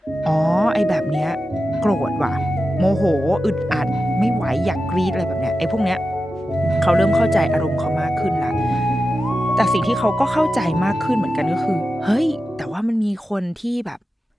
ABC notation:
X:1
M:3/4
L:1/16
Q:1/4=86
K:F#mix
V:1 name="Flute"
d6 f2 e2 g2 | f2 e d c2 B2 f4 | e2 =a2 e4 f3 z | e6 d2 f4 |
g4 c'4 b4 | =a4 f4 z4 |]
V:2 name="Grand piano"
C,, G,, B, E F c B c =A,,, E,, B, E | F,,, C,, A, D G c A c B,,, F,, C D | F,,, C,, C F =A c A c A c A F | F,,, E,, B, E G d B d B d G E |
B,,, F,, C D F d c d c d F D | =D,, =A,, =C E F =d =c e c d F E |]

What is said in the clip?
อ๋อไอแบบเนี้ยโกรธว่ะโมโหอึดอัดไม่ไหวอยากกรีดอะไรแบบเนี้ยไอพวกเนี้ยเขาเริ่มเข้าใจอารมณ์เขามากขึ้นละแต่สิ่งที่เขาก็เข้าใจมากขึ้นเหมือนกันก็คือ เฮ้ย แต่ว่ามันมีคนที่แบบ